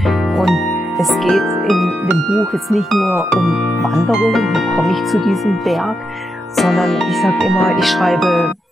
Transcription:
0.05 1.03 F3 medium
0.05 1.03 A#3 medium
0.05 1.04 D#4 medium
0.05 1.04 G4 medium
0.48 1.87 A#5 loud
1.08 1.27 F3 medium
1.08 1.28 A#3 medium
1.08 1.28 D#4 medium
1.08 1.29 G4 medium
1.28 2.84 F3 medium
1.28 2.84 A#3 medium
1.28 2.84 D#4 medium
1.28 2.84 A4 medium
1.28 2.34 G6 medium
1.70 2.87 D#6 medium
2.11 3.20 F6 loud
2.91 3.38 D#6 loud
3.32 4.51 A#2 medium
3.32 4.29 F3 medium
3.32 4.29 A#3 medium
3.32 4.30 D4 medium
3.32 4.30 A#4 medium
3.32 4.54 D6 loud
4.14 5.44 C6 loud
4.34 4.53 F3 medium
4.34 4.53 A#3 medium
4.34 4.54 D4 medium
4.34 4.54 A#4 medium
4.55 6.09 F3 medium
4.55 6.09 A#3 medium
4.55 6.09 D4 medium
4.55 6.10 A#4 medium
4.55 6.13 A#5 medium
6.57 7.54 F3 loud
6.57 7.54 A#3 loud
6.57 7.55 D#4 medium
6.57 7.55 G4 loud
7.01 7.40 A#5 loud
7.40 8.53 A#5 loud
7.60 7.78 F3 medium
7.60 7.79 A#3 medium
7.60 7.79 D#4 medium
7.60 7.80 G4 medium
7.80 8.53 F3 medium
7.80 8.53 A#3 medium
7.80 8.53 D#4 medium
7.80 8.53 F4 medium
7.80 8.53 G6 loud
8.22 8.53 D#6 loud

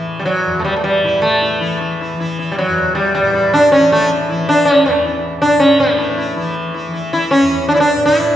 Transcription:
0.00 0.46 E2 medium
0.00 1.03 A2 medium
0.00 1.59 E3 medium
0.19 0.25 G3 medium
0.25 0.61 F#3 medium
0.46 2.68 E2 medium
0.59 0.64 A3 medium
0.65 0.76 G3 medium
0.76 0.83 A3 medium
0.84 1.21 G3 medium
1.03 3.21 A2 medium
1.03 1.22 E4 soft
1.22 1.76 A3 medium
1.42 1.60 E4 soft
1.59 2.13 E3 medium
1.59 1.79 E4 soft
1.81 1.98 E4 soft
2.01 2.18 E4 soft
2.13 3.78 E3 medium
2.20 2.37 E4 soft
2.39 2.56 E4 soft
2.52 2.57 G3 medium
2.58 2.95 F#3 medium
2.68 4.86 E2 medium
2.95 3.13 G3 medium
3.15 3.54 G3 medium
3.22 5.41 A2 medium
3.34 3.51 E4 soft
3.54 3.71 D4 loud
3.72 3.91 C#4 medium
3.78 4.31 E3 medium
3.92 4.09 A3 medium
4.29 6.35 E3 medium
4.29 4.46 E4 soft
4.49 4.68 D4 medium
4.65 4.85 C#4 medium
4.86 7.41 E2 medium
4.86 5.03 A3 medium
5.05 5.22 E4 soft
5.41 5.80 A2 medium
5.41 5.61 D4 medium
5.60 5.78 C#4 medium
5.80 7.96 A2 medium
5.80 6.33 A3 medium
5.98 6.16 E4 soft
6.17 6.35 E4 soft
6.35 6.88 E3 medium
6.35 6.54 E4 soft
6.74 6.92 E4 soft
6.88 8.36 E3 medium
6.93 7.11 E4 soft
7.13 7.32 E4 medium
7.31 7.68 C#4 medium
7.42 8.36 E2 medium
7.68 7.74 D4 medium
7.74 7.80 E4 medium
7.80 8.05 D4 medium
7.96 8.36 A2 medium
8.06 8.36 E4 medium

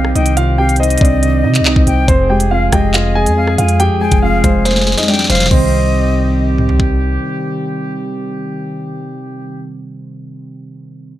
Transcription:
0.00 0.14 B1 loud
0.00 0.16 C3 medium
0.00 0.58 D#3 medium
0.00 2.05 D#3 medium
0.00 2.05 G3 medium
0.00 0.58 C4 medium
0.00 2.04 C4 medium
0.00 0.13 G4 medium
0.00 2.05 G4 medium
0.00 0.15 C5 medium
0.00 0.14 F5 medium
0.00 0.13 G5 medium
0.05 cross-stick medium
0.15 0.98 C2 loud
0.15 0.35 C3 medium
0.15 0.36 D#4 medium
0.15 0.35 D#5 medium
0.15 0.36 G5 medium
0.15 closed hi-hat medium
0.26 closed hi-hat medium
0.37 1.23 C3 medium
0.37 0.57 F4 medium
0.37 0.57 F5 loud
0.37 closed hi-hat medium
0.58 1.00 C4 medium
0.58 0.79 G4 medium
0.58 0.79 F5 medium
0.58 0.78 G5 medium
0.69 closed hi-hat soft
0.76 1.87 C5 medium
0.76 1.83 D#5 loud
0.76 1.00 D#5 medium
0.76 closed hi-hat medium
0.81 1.00 D#4 medium
0.81 closed hi-hat medium
0.90 closed hi-hat medium
0.98 1.45 C2 loud
0.98 1.43 C4 loud
0.98 1.41 D5 medium
0.98 kick medium
0.98 closed hi-hat medium
1.02 1.42 D4 medium
1.02 closed hi-hat medium
1.23 1.85 C3 medium
1.23 closed hi-hat medium
1.44 1.62 C3 loud
1.44 1.64 C4 medium
1.44 1.64 D#4 medium
1.44 1.64 D#5 medium
1.55 clap medium
1.55 closed hi-hat medium
1.60 1.75 C2 loud
1.65 2.08 C4 medium
1.65 2.06 D#4 medium
1.65 2.06 D#5 medium
1.65 clap loud
1.76 1.86 C2 loud
1.76 kick medium
1.87 2.07 C2 loud
1.87 2.08 C3 medium
1.87 2.07 G5 medium
1.87 closed hi-hat medium
2.08 2.70 F1 loud
2.08 2.93 F2 loud
2.08 5.34 F3 medium
2.08 5.34 G#3 medium
2.08 5.34 C4 medium
2.08 2.29 C4 medium
2.08 5.34 G#4 medium
2.08 2.28 C5 loud
2.08 kick loud
2.08 closed hi-hat medium
2.30 2.71 G#3 medium
2.30 2.50 G4 medium
2.30 2.50 G5 medium
2.40 closed hi-hat medium
2.51 3.58 C4 medium
2.51 2.71 F4 medium
2.51 2.71 F5 medium
2.72 3.28 F1 loud
2.72 3.14 G#3 loud
2.72 2.93 G4 medium
2.72 3.33 D#5 medium
2.72 2.93 G5 medium
2.72 kick medium
2.72 cross-stick loud
2.72 closed hi-hat medium
2.94 3.56 F2 medium
2.94 3.14 F4 medium
2.94 3.14 F5 medium
2.94 clap loud
2.94 closed hi-hat medium
3.15 3.35 G#3 medium
3.15 3.56 G#4 medium
3.15 3.56 G#5 loud
3.26 3.57 F2 loud
3.26 closed hi-hat medium
3.37 4.00 G#3 medium
3.37 3.57 F5 medium
3.47 cross-stick medium
3.57 3.79 F2 medium
3.57 3.89 F2 loud
3.57 3.79 F4 medium
3.57 3.78 F5 medium
3.57 3.79 G#5 medium
3.57 closed hi-hat medium
3.68 closed hi-hat medium
3.80 4.64 F2 medium
3.80 4.00 G4 medium
3.80 4.00 G5 loud
3.80 closed hi-hat medium
4.01 4.42 G#3 medium
4.01 4.22 G#4 medium
4.01 4.21 G5 medium
4.01 4.21 G#5 medium
4.11 4.43 F1 loud
4.11 kick loud
4.11 closed hi-hat medium
4.22 5.30 C4 medium
4.22 4.43 F4 medium
4.22 4.42 F5 medium
4.22 4.63 F5 loud
4.44 4.95 F1 loud
4.44 4.86 G#3 loud
4.44 4.64 C4 medium
4.44 4.64 C5 medium
4.44 kick medium
4.44 closed hi-hat medium
4.65 5.28 F2 medium
4.65 4.96 C4 medium
4.65 4.96 C5 medium
4.65 snare medium
4.65 closed hi-hat medium
4.71 snare medium
4.76 snare medium
4.81 snare medium
4.87 5.07 G#3 medium
4.87 snare medium
4.92 snare medium
4.98 5.08 D#4 medium
4.98 5.08 D#5 medium
4.98 snare medium
4.98 closed hi-hat medium
5.03 snare medium
5.08 5.51 G#3 loud
5.08 5.29 D4 medium
5.08 5.28 D5 medium
5.08 5.29 G5 medium
5.08 snare medium
5.14 snare medium
5.19 snare medium
5.24 snare medium
5.30 5.50 F1 loud
5.30 5.51 F2 medium
5.30 5.50 C4 medium
5.30 5.50 C5 medium
5.30 5.50 F5 medium
5.30 snare loud
5.30 closed hi-hat medium
5.35 snare loud
5.40 snare loud
5.45 9.72 C3 medium
5.45 snare loud
5.49 7.19 C2 loud
5.49 9.76 D#3 medium
5.49 9.70 D#3 medium
5.49 9.70 G3 medium
5.49 9.80 G3 medium
5.49 6.76 C4 medium
5.49 9.70 C4 medium
5.49 9.70 G4 medium
5.49 6.76 D#5 loud
5.49 kick loud
5.49 crash medium
5.57 9.84 C4 loud
6.58 mid tom medium
6.69 floor tom medium
6.80 kick medium

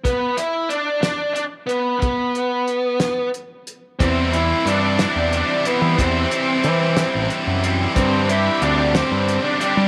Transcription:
0.04 0.39 B3 medium
0.04 kick medium
0.04 closed hi-hat medium
0.37 0.68 E4 medium
0.37 closed hi-hat medium
0.69 1.00 D4 medium
0.69 closed hi-hat soft
1.01 1.32 D4 medium
1.01 snare medium
1.01 closed hi-hat medium
1.34 1.43 D4 medium
1.34 closed hi-hat medium
1.67 1.98 B3 medium
1.67 closed hi-hat medium
2.00 3.29 B3 medium
2.00 kick medium
2.00 closed hi-hat medium
2.35 closed hi-hat soft
2.68 closed hi-hat soft
3.00 snare medium
3.00 closed hi-hat medium
3.34 closed hi-hat medium
3.67 closed hi-hat soft
3.99 4.52 E2 medium
3.99 4.33 E3 medium
3.99 4.33 G3 medium
3.99 4.34 C4 medium
3.99 4.34 E4 medium
3.99 7.92 G4 medium
3.99 7.92 E5 medium
3.99 9.88 C6 medium
3.99 5.96 D6 medium
3.99 kick loud
3.99 closed hi-hat medium
4.33 4.65 E3 medium
4.33 4.65 G3 medium
4.33 4.66 C4 medium
4.33 4.67 E4 medium
4.33 4.66 E4 medium
4.33 closed hi-hat soft
4.65 5.05 G2 medium
4.65 4.98 E3 medium
4.65 4.99 G3 medium
4.65 5.00 C4 medium
4.65 4.99 D4 medium
4.65 4.99 E4 medium
4.65 closed hi-hat medium
4.99 5.64 E3 medium
4.99 5.66 G3 medium
4.99 5.66 C4 medium
4.99 5.32 D4 medium
4.99 5.66 E4 medium
4.99 snare loud
4.99 closed hi-hat medium
5.16 5.42 E2 medium
5.33 5.64 D4 medium
5.33 closed hi-hat medium
5.65 5.97 E3 medium
5.65 5.99 G3 medium
5.65 5.99 B3 medium
5.65 5.99 C4 medium
5.65 5.99 E4 medium
5.65 closed hi-hat medium
5.82 5.95 E3 medium
5.98 6.25 E2 medium
5.98 6.30 E3 medium
5.98 6.32 G3 medium
5.98 6.32 C4 medium
5.98 7.27 C4 medium
5.98 6.32 E4 loud
5.98 7.95 E6 medium
5.98 kick loud
5.98 closed hi-hat medium
6.31 6.63 E3 medium
6.31 6.64 G3 medium
6.31 6.65 C4 medium
6.31 6.64 E4 medium
6.31 closed hi-hat medium
6.64 6.96 E3 medium
6.64 7.03 E3 medium
6.64 6.96 G3 medium
6.64 6.97 C4 medium
6.64 6.96 E4 medium
6.64 closed hi-hat soft
6.97 7.62 E3 medium
6.97 7.63 G3 medium
6.97 7.63 C4 medium
6.97 7.63 E4 loud
6.97 snare loud
6.97 closed hi-hat medium
7.15 7.27 A1 medium
7.30 closed hi-hat medium
7.47 7.86 F#2 medium
7.63 7.94 E3 medium
7.63 7.95 G3 medium
7.63 7.96 C4 medium
7.63 7.95 E4 medium
7.63 closed hi-hat medium
7.94 8.28 G2 medium
7.94 8.48 G2 medium
7.94 8.28 D3 medium
7.94 8.29 G3 medium
7.94 8.29 C4 medium
7.94 8.30 C4 medium
7.94 8.29 D4 medium
7.94 9.88 G4 medium
7.94 8.30 G4 medium
7.94 9.88 D5 medium
7.94 9.88 D6 medium
7.94 kick loud
7.94 closed hi-hat medium
8.29 8.61 G2 medium
8.29 8.60 D3 medium
8.29 8.62 G3 medium
8.29 8.62 C4 medium
8.29 8.63 D4 medium
8.29 8.63 E4 medium
8.29 8.63 G4 medium
8.29 closed hi-hat medium
8.61 9.01 D2 medium
8.61 8.93 G2 medium
8.61 8.94 D3 medium
8.61 8.95 G3 medium
8.61 8.96 C4 medium
8.61 8.94 D4 medium
8.61 8.95 D4 medium
8.61 8.96 G4 medium
8.61 closed hi-hat soft
8.95 9.59 G2 medium
8.95 9.59 D3 medium
8.95 9.61 G3 medium
8.95 9.44 C4 medium
8.95 9.60 C4 medium
8.95 9.60 D4 medium
8.95 9.62 G4 medium
8.95 snare loud
8.95 closed hi-hat medium
9.12 9.37 G2 medium
9.28 closed hi-hat medium
9.44 9.60 D4 medium
9.60 9.88 G2 medium
9.60 9.88 D3 medium
9.60 9.88 G3 medium
9.60 9.88 C4 medium
9.60 9.88 D4 medium
9.60 9.88 G4 medium
9.60 closed hi-hat medium
9.77 9.88 G3 medium

